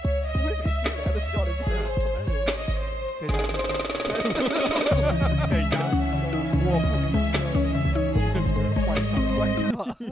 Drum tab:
CC |------------------------------------------------------------------------------------------------|------------------------------------------------------------------------------------------------|------------------------------------------------------------------------------------------------|x-----------------------------------------------------------------------------------------------|
HH |x-----------o-----------x-----------x-----x-----x-----------x-----------x-----------x-----------|x-----------x---x---x---x-----------x-----------x-----------x-----------x-----------x-----------|x-----------o-----------x-----------x-----------x-----------x--x--x--x--x-----x-----x-----------|x-----------x---x---x---x-----------x-----------x-----------x-----------x-----------x-----------|
CP |------------------------------------------------x-----------------------------------------------|------------------------------------------------x-----------------------------------------------|------------------------------------------------------------------------------------------------|------------------------------------------------x-----------------------------------------------|
SD |------------------------------------------------o-----------------------------------------------|------------------------------------------------o-----------------------------------------------|o--o--o--o--o--o--o--o--o--o--o--o--o--o--o--o--o--o--o--o--o--o--o--o--o--o--o--o--o--o--o--o--|------------------------------------------------o-----------------------------------------------|

CC |------------------------------------------------------------------------------------------------|------------------------------------------------------------------------------------------------|
HH |x-----------o-----------x-----------x-----x-----x-----------x-----------x-----------x-----------|x-----------x---x---x---x-----------x-----------x-----------x-----------x-----------x-----------|
CP |------------------------------------------------x-----------------------------------------------|------------------------------------------------x-----------------------------------------------|
SD |------------------------------------------------o-----------------------------------------------|------------------------------------------------o-----------------------------------------------|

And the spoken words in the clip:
富贵每次一来都笑的不成不成人形，是。在家太痛苦了。太压抑了，呃我不开心。我们这里就是欢场，欢场，